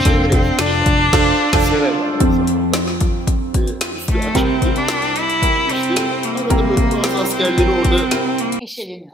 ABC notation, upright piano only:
X:1
M:4/4
L:1/16
Q:1/4=112
K:Cmix
V:1 name="Upright piano"
[DFAc]3 z [DFAd]3 z [DFAc]2 z [DFAca]2 z3 | z16 | [CEGB]3 z [CGB]3 z [CEGB]3 z [CEGA]3 z | [CEGB]3 z [CEGB]3 z [CEGB]3 z [CEGB]3 z |]
V:2 name="Upright piano" clef=bass
z16 | [F,,F,C]2 z12 z2 | [C,,C,]16 | [C,,C,]16 |]